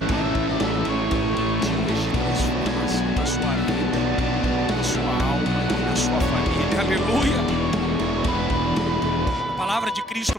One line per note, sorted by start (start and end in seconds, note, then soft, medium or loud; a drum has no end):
0.00 0.10 E3 medium
0.00 0.10 A3 medium
0.00 0.11 A3 medium
0.00 0.13 A3 medium
0.00 0.10 C#4 medium
0.00 0.11 E4 loud
0.00 0.12 A4 medium
0.00 0.13 F#5 loud
0.09 0.31 A1 medium
0.09 1.87 A2 medium
0.09 1.36 A2 medium
0.09 1.87 E3 medium
0.09 1.37 E3 medium
0.09 1.90 A3 loud
0.09 1.88 C#4 loud
0.09 2.14 E4 medium
0.09 1.89 A4 medium
0.09 kick loud
0.09 ride medium
0.13 1.37 A3 loud
0.13 0.63 E5 medium
0.35 0.57 A1 medium
0.35 kick medium
0.35 ride medium
0.48 snare soft
0.60 0.82 A1 medium
0.60 snare loud
0.60 ride medium
0.64 0.89 E5 medium
0.85 1.08 A1 medium
0.85 ride medium
0.89 1.14 C#5 medium
1.11 1.33 A1 medium
1.11 1.61 C#5 medium
1.11 kick medium
1.11 ride medium
1.37 1.59 A1 medium
1.37 1.62 A2 medium
1.37 1.63 E3 medium
1.37 1.65 A3 medium
1.37 ride medium
1.62 1.84 A1 medium
1.62 2.13 A2 medium
1.62 2.14 E3 medium
1.62 2.16 A3 medium
1.62 snare loud
1.62 ride medium
1.88 2.10 A1 medium
1.88 2.13 A2 medium
1.88 2.14 E3 medium
1.88 2.15 A3 medium
1.88 2.14 C#4 medium
1.88 2.16 A4 medium
1.88 ride medium
2.14 2.35 B1 medium
2.14 3.91 B2 medium
2.14 3.40 B2 medium
2.14 3.91 F#3 medium
2.14 3.41 F#3 medium
2.14 3.94 B3 medium
2.14 3.42 B3 loud
2.14 3.93 D4 loud
2.14 3.92 F#4 medium
2.14 kick loud
2.14 ride medium
2.39 2.61 B1 medium
2.39 kick medium
2.39 ride medium
2.65 2.86 B1 medium
2.65 3.18 G#5 medium
2.65 snare loud
2.65 ride medium
2.91 3.12 B1 medium
2.91 ride medium
3.16 3.37 B1 medium
3.16 3.69 F#5 medium
3.16 kick medium
3.16 ride medium
3.42 3.63 B1 medium
3.42 3.66 B2 medium
3.42 3.67 F#3 medium
3.42 3.69 B3 medium
3.42 ride medium
3.56 snare soft
3.67 3.88 B1 medium
3.67 4.16 B2 medium
3.67 4.17 F#3 medium
3.67 4.21 B3 medium
3.67 4.18 A5 loud
3.67 snare loud
3.67 ride medium
3.93 4.14 B1 medium
3.93 4.17 B2 medium
3.93 4.18 F#3 medium
3.93 4.19 B3 medium
3.93 4.20 D4 medium
3.93 4.17 F#4 medium
3.93 ride medium
4.18 4.39 B1 medium
4.18 5.95 B2 medium
4.18 5.45 B2 medium
4.18 5.95 F#3 loud
4.18 5.45 F#3 medium
4.18 5.97 B3 medium
4.18 5.45 B3 loud
4.18 5.96 D4 medium
4.18 5.95 F#4 loud
4.18 4.70 A5 medium
4.18 kick loud
4.18 ride medium
4.44 4.65 B1 medium
4.44 kick medium
4.44 ride medium
4.69 4.90 B1 medium
4.69 4.96 F#5 medium
4.69 snare loud
4.69 ride medium
4.94 5.15 B1 medium
4.94 5.20 E5 medium
4.94 ride medium
5.20 5.41 B1 medium
5.20 5.92 F#5 medium
5.20 kick medium
5.20 ride medium
5.46 5.67 B1 medium
5.46 5.70 B2 medium
5.46 5.70 F#3 medium
5.46 5.73 B3 medium
5.46 ride medium
5.58 snare soft
5.70 5.92 B1 medium
5.70 6.21 B2 medium
5.70 6.21 F#3 medium
5.70 snare loud
5.70 ride medium
5.74 9.24 B3 medium
5.95 6.18 B1 medium
5.95 6.21 B2 medium
5.95 6.21 F#3 medium
5.95 6.23 B3 medium
5.95 6.23 D4 medium
5.95 6.20 F#4 medium
5.95 ride medium
6.20 6.42 E1 medium
6.20 7.99 E2 medium
6.20 7.48 E2 medium
6.20 7.99 B2 medium
6.20 7.48 B2 medium
6.20 7.99 E3 loud
6.20 7.48 E3 medium
6.20 7.99 G#3 medium
6.20 8.24 B3 medium
6.20 7.98 D4 loud
6.20 7.98 E4 loud
6.20 6.69 C#5 loud
6.20 kick loud
6.20 ride medium
6.24 8.25 G#4 medium
6.46 6.68 E1 medium
6.46 kick medium
6.46 ride medium
6.60 snare soft
6.71 6.94 E1 medium
6.71 snare loud
6.71 ride medium
6.97 7.19 E1 medium
6.97 7.24 D5 medium
6.97 ride medium
7.22 7.45 E1 medium
7.22 7.50 D5 medium
7.22 kick medium
7.22 ride medium
7.48 7.70 E1 loud
7.48 7.74 E2 medium
7.48 7.74 B2 medium
7.48 7.73 E3 medium
7.48 8.22 C#5 medium
7.48 ride medium
7.73 7.95 E1 medium
7.73 8.24 E2 medium
7.73 8.25 B2 medium
7.73 snare loud
7.73 ride medium
7.78 8.26 E3 medium
7.99 8.21 E1 medium
7.99 8.24 E2 medium
7.99 8.24 B2 medium
7.99 8.24 E3 medium
7.99 8.24 G#3 medium
7.99 8.24 D4 medium
7.99 8.24 E4 medium
7.99 ride medium
8.24 8.46 E1 medium
8.24 9.26 E2 medium
8.24 9.26 B2 loud
8.24 9.27 B2 medium
8.24 9.26 E3 medium
8.24 9.27 E3 loud
8.24 9.26 G#3 medium
8.24 9.26 B3 medium
8.24 9.26 D4 medium
8.24 9.27 E4 medium
8.24 9.27 G#4 medium
8.24 10.01 B4 medium
8.24 kick loud
8.24 ride medium
8.50 8.72 E1 medium
8.50 kick medium
8.50 ride medium
8.76 8.98 E1 medium
8.76 snare loud
8.76 ride medium
9.02 9.23 E1 medium
9.02 ride medium
9.27 kick loud
9.27 crash medium
10.28 10.33 A1 loud
10.28 10.33 A2 medium
10.28 10.33 E3 medium
10.28 10.33 E3 loud
10.28 10.33 C#5 medium
10.28 kick loud
10.28 crash loud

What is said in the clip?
ter dias de transformação na sua vida, na sua alma e na sua família. Aleluia! A palavra de Cristo